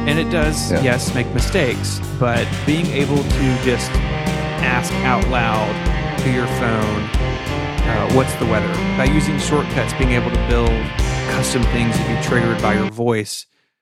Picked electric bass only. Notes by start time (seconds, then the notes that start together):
0.11 G1
0.43 G1
0.76 G1
1.07 G1
1.39 G1
1.71 G1
2.02 G1
2.67 G1
2.99 D2
3.30 C2
3.63 C2
3.94 C2
4.26 C2
4.58 C2
4.90 C2
5.23 C2
5.54 C2
5.86 C2
6.17 C2
6.51 C2
6.82 D#2
7.14 F1
7.47 F1
7.79 F1
8.11 F1
8.43 F1
8.75 A1
9.07 A#1
9.38 A#1
9.71 A#1
10.03 A#1
10.35 A#1
10.67 D2
10.99 C2
11.31 C2
11.63 C2
11.95 C2
12.27 C2
12.59 C2